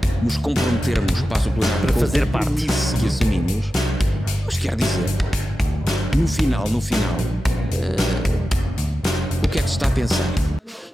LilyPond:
<<
  \new Staff \with { instrumentName = "Picked electric bass" } { \clef bass \time 4/4 \key f \major \tempo 4 = 113 f,,8 d,8 f,,8 f,,8 f,,8 c,8 f,,8 c,8 | c,8 bes,,8 c,8 c,8 c,8 g,,8 c,8 g,,8 | g,,8 f,,8 g,,8 g,,8 g,,8 d,8 g,,8 d,8 | bes,,8 g,,8 bes,,8 bes,,8 bes,,8 f,,8 bes,,8 e,,8 |
f,,8 d,8 f,,8 f,,8 f,,8 c,8 f,,8 d,8 | }
  \new DrumStaff \with { instrumentName = "Drums" } \drummode { \time 4/4 <hh bd>8 hh8 <hh sn>8 hh16 bd16 <hh bd>8 <hh bd>8 <hh sn>8 <hh bd>8 | <hh bd>8 hh8 <hh sn>8 hh8 <hh bd>8 hh8 <hh sn>8 <hh bd>8 | hh8 hh8 <hh sn>8 hh16 bd16 <hh bd>8 <hh bd>8 <hh sn>8 <hh bd>8 | <hh bd>8 hh8 <hh sn>8 hh8 <hh bd>8 hh8 <hh sn>8 <hh bd>8 |
<hh bd>8 hh8 <hh sn>8 hh16 bd16 <hh bd>8 <hh bd>8 <hh sn>8 <hh bd>8 | }
>>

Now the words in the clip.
nos comprometermos, uhum. passo o plenário, para fazer parte que uhum. assumimos. Mas quer dizer, no final, no final, uh, o que é que se está a pensar?